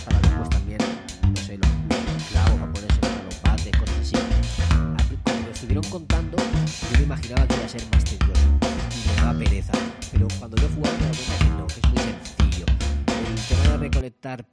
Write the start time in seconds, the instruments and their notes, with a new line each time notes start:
0.11 upright bass E2, kick, snare
0.24 upright bass D#2, kick, closed hi-hat
0.52 kick, closed hi-hat
0.67 muted upright bass stroke
0.79 snare, closed hi-hat
1.08 muted upright bass stroke, closed hi-hat
1.23 upright bass G2
1.36 closed hi-hat
1.63 upright bass D#2, kick, snare, closed hi-hat
1.91 snare, closed hi-hat
2.06 upright bass D#3, snare
2.19 open hi-hat
2.34 upright bass E2, snare
2.47 upright bass D#2, kick, closed hi-hat
2.75 closed hi-hat
2.90 kick
3.03 snare, closed hi-hat
3.31 muted upright bass stroke, closed hi-hat
3.46 upright bass D#2, kick
3.58 closed hi-hat
3.73 kick
3.87 upright bass C#2, snare, closed hi-hat
4.14 muted upright bass stroke, snare, closed hi-hat
4.30 upright bass A#1, snare
4.43 open hi-hat
4.58 upright bass E2, snare
4.71 upright bass D#2, kick, closed hi-hat
4.99 kick, closed hi-hat
5.14 muted upright bass stroke
5.26 snare, closed hi-hat
5.55 muted upright bass stroke, closed hi-hat
5.70 upright bass G2
5.83 closed hi-hat
6.10 upright bass D#2, kick, snare, closed hi-hat
6.38 snare, closed hi-hat
6.53 upright bass D#3, snare
6.67 open hi-hat
6.82 upright bass E2, snare
6.95 upright bass D#2, kick, closed hi-hat
7.23 closed hi-hat
7.37 muted upright bass stroke, kick
7.50 snare, closed hi-hat
7.78 muted upright bass stroke, closed hi-hat
7.93 upright bass D#2, kick
8.06 closed hi-hat
8.21 kick
8.35 upright bass C#2, snare, closed hi-hat
8.62 muted upright bass stroke, snare, closed hi-hat
8.77 upright bass A#1, snare
8.90 open hi-hat
9.05 upright bass E2, snare
9.18 upright bass D#2, kick, closed hi-hat
9.46 kick, closed hi-hat
9.61 muted upright bass stroke
9.73 snare, closed hi-hat
10.02 muted upright bass stroke, closed hi-hat
10.16 upright bass G2
10.29 closed hi-hat
10.57 upright bass D#2, kick, snare, closed hi-hat
10.84 snare, closed hi-hat
11.00 upright bass D#3, snare
11.13 open hi-hat
11.27 upright bass E2, snare
11.41 upright bass D#2, kick, closed hi-hat
11.69 closed hi-hat
11.84 muted upright bass stroke, kick
11.96 snare, closed hi-hat
12.25 muted upright bass stroke, closed hi-hat
12.40 upright bass D#2, kick
12.52 closed hi-hat
12.68 kick
12.80 upright bass C#2, snare, closed hi-hat
13.08 muted upright bass stroke, snare, closed hi-hat
13.23 upright bass A#1, snare
13.37 open hi-hat
13.52 upright bass E2, snare
13.65 upright bass D#2, kick, closed hi-hat
13.93 kick, closed hi-hat